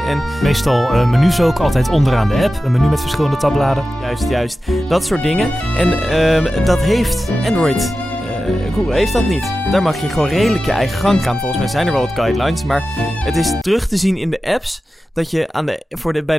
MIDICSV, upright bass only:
0, 0, Header, 1, 2, 480
1, 0, Start_track
1, 0, Key_signature, -1, "minor"
1, 0, Tempo, 473186
1, 908, Time_signature, 4, 2, 24, 8
1, 4748, Key_signature, 2, "major"
1, 13811, End_track
2, 0, Start_track
2, 0, Title_t, "Upright bass"
2, 0, Program_c, 0, 32
2, 0, Note_on_c, 0, 38, 86
2, 401, Note_off_c, 0, 38, 0
2, 442, Note_on_c, 0, 31, 88
2, 637, Note_off_c, 0, 31, 0
2, 924, Note_on_c, 0, 33, 96
2, 1598, Note_off_c, 0, 33, 0
2, 1627, Note_on_c, 0, 28, 96
2, 2310, Note_off_c, 0, 28, 0
2, 2344, Note_on_c, 0, 33, 80
2, 2546, Note_off_c, 0, 33, 0
2, 2834, Note_on_c, 0, 38, 89
2, 3512, Note_off_c, 0, 38, 0
2, 3553, Note_on_c, 0, 33, 86
2, 4234, Note_off_c, 0, 33, 0
2, 4263, Note_on_c, 0, 38, 75
2, 4467, Note_off_c, 0, 38, 0
2, 4741, Note_on_c, 0, 38, 86
2, 5429, Note_off_c, 0, 38, 0
2, 5473, Note_on_c, 0, 33, 91
2, 5672, Note_off_c, 0, 33, 0
2, 5705, Note_on_c, 0, 34, 86
2, 5908, Note_off_c, 0, 34, 0
2, 5952, Note_on_c, 0, 29, 100
2, 6633, Note_off_c, 0, 29, 0
2, 6660, Note_on_c, 0, 35, 90
2, 7346, Note_off_c, 0, 35, 0
2, 7385, Note_on_c, 0, 35, 87
2, 7586, Note_off_c, 0, 35, 0
2, 7624, Note_on_c, 0, 37, 84
2, 7825, Note_off_c, 0, 37, 0
2, 7858, Note_on_c, 0, 32, 87
2, 8544, Note_off_c, 0, 32, 0
2, 8576, Note_on_c, 0, 30, 84
2, 9262, Note_off_c, 0, 30, 0
2, 9300, Note_on_c, 0, 37, 98
2, 9503, Note_off_c, 0, 37, 0
2, 9544, Note_on_c, 0, 31, 89
2, 9745, Note_off_c, 0, 31, 0
2, 9789, Note_on_c, 0, 38, 89
2, 10471, Note_off_c, 0, 38, 0
2, 10510, Note_on_c, 0, 33, 89
2, 11193, Note_off_c, 0, 33, 0
2, 11228, Note_on_c, 0, 28, 86
2, 11429, Note_off_c, 0, 28, 0
2, 11705, Note_on_c, 0, 33, 82
2, 12394, Note_off_c, 0, 33, 0
2, 12430, Note_on_c, 0, 38, 82
2, 13117, Note_off_c, 0, 38, 0
2, 13154, Note_on_c, 0, 33, 99
2, 13355, Note_off_c, 0, 33, 0
2, 13396, Note_on_c, 0, 38, 92
2, 13597, Note_off_c, 0, 38, 0
2, 13635, Note_on_c, 0, 38, 91
2, 13811, Note_off_c, 0, 38, 0
2, 13811, End_track
0, 0, End_of_file